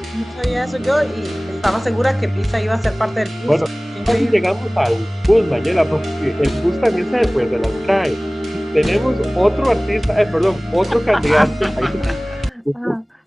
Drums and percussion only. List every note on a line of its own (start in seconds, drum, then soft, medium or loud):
0.04 ride medium
0.44 kick loud
0.44 ride medium
0.84 ride medium
1.25 snare soft
1.25 ride medium
1.64 snare loud
1.64 ride medium
2.04 ride medium
2.44 kick medium
2.44 snare soft
2.44 ride medium
2.84 kick medium
2.84 ride medium
3.26 ride medium
3.66 ride medium
4.06 snare loud
4.06 ride medium
4.44 ride medium
4.85 ride medium
5.25 kick loud
5.25 ride medium
5.65 ride medium
6.04 ride medium
6.45 snare loud
6.45 ride medium
6.85 ride medium
7.23 kick medium
7.23 snare soft
7.23 ride medium
7.64 kick medium
7.64 ride medium
8.05 ride medium
8.44 ride medium
8.83 snare loud
8.83 ride medium
9.24 ride medium
9.65 ride medium
10.03 kick loud
10.03 ride medium
10.43 ride medium
10.84 ride medium
11.23 snare loud
11.23 ride medium
11.64 ride medium
12.04 kick medium
12.04 snare soft
12.04 ride medium
12.43 kick medium
12.43 ride medium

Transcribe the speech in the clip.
No sabía eso yo y estaba segura que Pisa iba a ser parte del PUSC. Bueno, Qué increíble. llegamos al bus, Mayela, porque el bus también se, pues, se las trae. Tenemos otro artista, eh, perdón, otro candidato. Ahí se-.